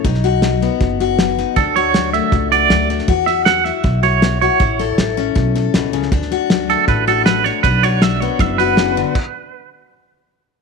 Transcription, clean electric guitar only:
X:1
M:4/4
L:1/8
Q:1/4=158
K:Bdor
V:1 name="Clean electric guitar"
z8 | A c2 e2 d2 z | z e f e2 c2 c- | c4- c z3 |
z3 A B A B c | B c e c e B3- | B3 z4 z |]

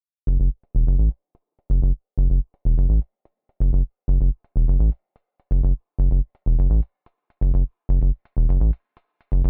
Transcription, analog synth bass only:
X:1
M:4/4
L:1/16
Q:1/4=126
K:F#m
V:1 name="Analog synth bass" clef=bass
z2 F,,, F,,, z2 E,,, F,,, A,,, z4 z F,,, F,,, | z2 F,,, F,,, z2 E,,, F,,, A,,, z4 z F,,, F,,, | z2 F,,, F,,, z2 E,,, F,,, A,,, z4 z F,,, F,,, | z2 F,,, F,,, z2 E,,, F,,, A,,, z4 z F,,, F,,, |
z2 F,,, F,,, z2 E,,, F,,, A,,, z4 z F,,, F,,, |]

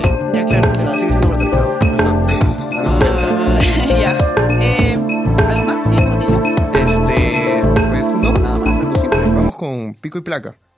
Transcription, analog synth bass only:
X:1
M:4/4
L:1/16
Q:"Swing 16ths" 1/4=101
K:Bblyd
V:1 name="Analog synth bass" clef=bass
B,,, z2 B,,,2 z2 B,,,2 z B,,, z2 F,,,2 z | B,,, z2 B,,,2 z2 B,,,2 z B,,, z2 B,,,2 z | A,,, z2 A,,,2 z2 A,,,2 z A,,, z2 E,,,2 z | A,,, z2 A,,,2 z2 A,,,2 z A,,, z2 E,,,2 z |]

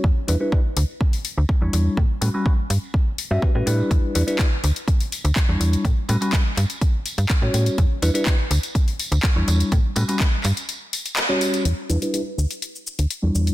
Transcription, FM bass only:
X:1
M:4/4
L:1/16
Q:1/4=124
K:Edor
V:1 name="FM bass" clef=bass
E,, z E,, z3 D,, z4 D,, z E,, E,, z | A,, z A,, z3 G,, z4 G,, z A,, A,, z | E,, z E,, z3 D,, z4 D,, z E,, E,, z | A,, z A,, z3 G,, z4 G,, z A,, A,, z |
E,, z E,, z3 D,, z4 D,, z E,, E,, z | A,, z A,, z3 G,, z8 z | E,, z E,, z3 D,, z4 D,, z E,, E,, z |]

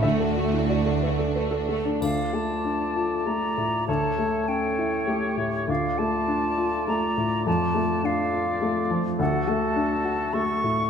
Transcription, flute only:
X:1
M:3/4
L:1/8
Q:1/4=100
K:D
V:1 name="Flute"
z6 | [K:Dm] f a3 b2 | a2 g3 z | f a3 b2 |
a2 f3 z | [K:D] f a3 c'2 |]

